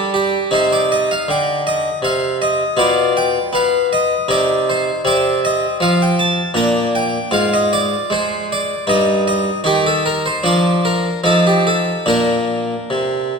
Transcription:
harpsichord
Already playing: G3 D4
0.14 G4
0.51 C3 D#4 C5
0.72 D5
0.92 D#5
1.11 F5
1.28 D3 G5
1.67 D#5
2.02 C3 F5
2.42 D#5
2.77 B2 F4 D5
3.17 G5
3.53 B3 F5
3.93 D#5
4.28 C3 D#4 D5
4.70 C5
5.05 C3 C4 D5
5.45 D#5
5.80 F3 F5
6.02 G5
6.19 A5
6.54 A#2 D4 A#5
6.95 G5
7.31 G#2 F4 F5
7.54 D#5
7.73 D5
8.10 G#3 C5
8.52 D5
8.87 G2 D#4 D#5
9.28 D#5
9.64 D#3 D#4 G4
9.86 A4
10.06 A#4
10.26 C5
10.43 F3 D4 D5
10.85 A#4
11.24 F3 D#4 A4
11.47 G4
11.67 A4
12.06 A#2 D4 A#4
12.90 C3

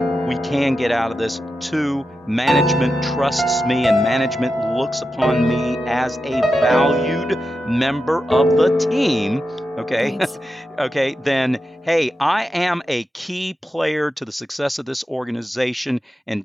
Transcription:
upright piano
Already playing: F2 E3 C4 A4 F5 G5
2.47 D2 F3 B3 B4 A5
3.39 F5
3.84 E5
5.22 D#2 A3 B3 F#4 D#5
6.32 E5
6.43 D#5
6.53 C#5
6.62 D#5
6.70 E2 G#3 D4 F4 B4
8.31 A1 A3 C4 E4 A4

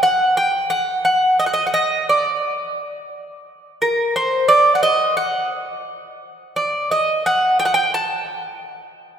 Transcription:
bouzouki
0.03 F#5
0.37 G5
0.70 F#5
1.05 F#5
1.40 D#5
1.46 F#5
1.54 D#5
1.67 F#5
1.74 D#5
2.09 D5
3.82 A#4
4.16 C5
4.48 D5
4.75 F#5
4.83 D#5
5.17 F#5
6.56 D5
6.91 D#5
7.26 F#5
7.59 G5
7.65 F#5
7.74 G5
7.94 A5

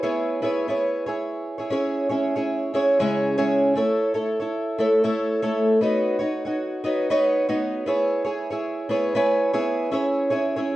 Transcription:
twelve-string acoustic guitar
0.03 B3 E4 G#4 C#5
0.42 B3 E4 G#4 C#5
0.68 B3 E4 G#4 C#5
1.06 E4 G#4 C#5
1.58 E4 G#4 C#5
1.70 C#4 E4 G#4 C#5
2.09 C#4 E4 G#4 C#5
2.36 C#4 E4 G#4 C#5
2.74 C#4 E4 G#4 C#5
3.00 C#3 G#3 C#4 E4 G#4 C#5
3.38 C#3 G#3 C#4 E4 G#4 C#5
3.75 A3 E4 A4 C#5
4.14 E4 A4 C#5
4.40 E4 A4 C#5
4.78 A3 E4 A4 C#5
5.04 A3 E4 A4 C#5
5.42 A3 E4 A4 C#5
5.81 B3 D#4 F#4 C#5
6.19 D#4 F#4 C#5
6.45 D#4 F#4 C#5
6.84 B3 D#4 F#4 C#5
7.10 B3 D#4 F#4 C#5
7.49 B3 D#4 F#4 C#5
7.86 B3 E4 G#4 C#5
8.25 E4 G#4 C#5
8.51 E4 G#4 C#5
8.89 B3 E4 G#4 C#5
9.15 B3 E4 G#4 C#5
9.53 B3 E4 G#4 C#5
9.91 C#4 E4 G#4 C#5
10.30 C#4 E4 G#4 C#5
10.56 C#4 E4 G#4 C#5

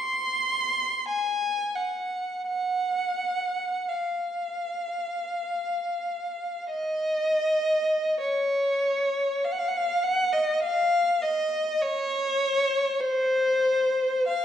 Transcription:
violin
Already playing: C6
1.08 G#5
1.76 F#5
2.47 F#5
3.89 F5
6.70 D#5
8.21 C#5
9.45 F5
9.52 F#5
9.59 F5
9.68 F#5
9.77 F5
10.04 F#5
10.33 D#5
10.63 F5
11.22 D#5
11.82 C#5
13.00 C5
14.27 F5

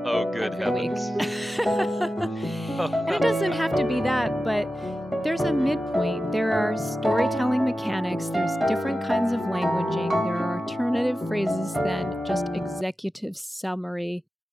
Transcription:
felt piano
Already playing: B2 F#3 D4 F#4 B4 D5 E5 F#5
0.12 F#3 B4 E5
0.65 B2 B4 F#5
0.91 G#3
1.15 G#4
1.65 G#3 B4 E5 G#5
2.17 A2
2.43 E3
2.68 C#4
2.93 E5
3.20 E3 E4 C#5
3.71 D2 F#4 A4 D5
3.99 A2
4.26 D3
4.82 F#3
5.12 C#5
5.39 D2 F4 A4 D5
5.67 D3
5.94 F3 A4 E5
6.24 D3
6.51 A2 A4 D5 F5
6.79 D3
7.05 A2 C#5 E5 A5
7.11 A#5
7.18 C#5 E5 A5
7.33 C#4
7.60 E4
7.85 C#4
8.11 E3
8.34 C#4 F5
8.61 G2 A#4 E5 G5
8.87 G3
9.10 A#3 E5 A5
9.39 G3
9.54 C#6
9.62 E3 E5 G5 A#5
9.88 G3
10.10 A2 E5 A5 C#6
10.39 C#4
10.66 E4
10.93 C#4
11.21 E3
11.47 C#4 E5
11.74 D2 A4 D5 F5
12.03 D3
12.29 F3 D5 G5
12.57 D3

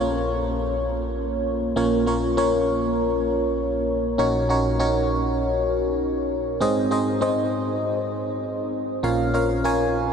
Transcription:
fm electric piano
Already playing: A#1 A#2 A#3 C#4 F4 A#4 C#5
1.76 A#1 A#2 A#3 C#4 F4 A#4 C#5
2.06 A#3 C#4 F4 A#4 C#5
2.37 A#3 C#4 F4 A#4 C#5
4.18 A#1 A#2 C#4 D#4 F#4 A#4 C#5
4.49 C#4 D#4 F#4 A#4 C#5
4.79 C#4 D#4 F#4 A#4 C#5
6.61 G#2 C4 D#4 G#4 C5 D#5
6.91 C4 D#4 G#4 C5 D#5
7.21 C4 D#4 G#4 C5 D#5
9.03 A#1 A#2 C#4 F4 A#4 C#5 F5
9.34 C#4 F4 A#4 C#5 F5
9.64 C#4 F4 A#4 C#5 G#5

